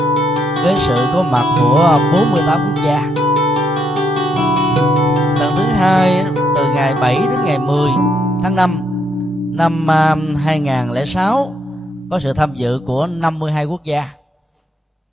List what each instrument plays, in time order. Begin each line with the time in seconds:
Already playing: tine electric piano B2 D3 D4, guzheng E4 G4 A4 B4
0.16 guzheng A4
0.36 guzheng G4
0.56 guzheng F#4
0.76 guzheng G4
0.96 guzheng F#4
1.36 guzheng E4
1.51 tine electric piano B2
1.56 tine electric piano D3, guzheng B4
1.61 tine electric piano D4
1.76 guzheng A4
1.96 guzheng G4
2.16 guzheng F#4
2.36 guzheng G4
2.76 guzheng A4
3.16 guzheng B4
3.36 guzheng A4
3.56 guzheng G4
3.76 guzheng F#4
3.96 guzheng G4
4.16 guzheng F#4
4.34 tine electric piano B2 F#3, guzheng E4
4.38 tine electric piano D4
4.56 guzheng F#4
4.71 tine electric piano B2
4.76 tine electric piano D3, guzheng B4
4.81 tine electric piano D4
4.96 guzheng A4
5.16 guzheng G4
5.36 guzheng F#4
5.56 guzheng G4
5.96 guzheng A4
6.36 guzheng B4
6.56 guzheng A4
6.76 guzheng G4
6.96 guzheng F#4
7.16 guzheng G4
7.36 guzheng F#4
7.76 guzheng E4
7.86 tine electric piano B2
7.96 tine electric piano F#3, guzheng D4
8.06 tine electric piano D4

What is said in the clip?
với sự có mặt của 48 quốc gia. Lần thứ hai từ ngày 7 đến ngày 10 tháng 5 năm um, 2006 có sự tham dự của 52 quốc gia.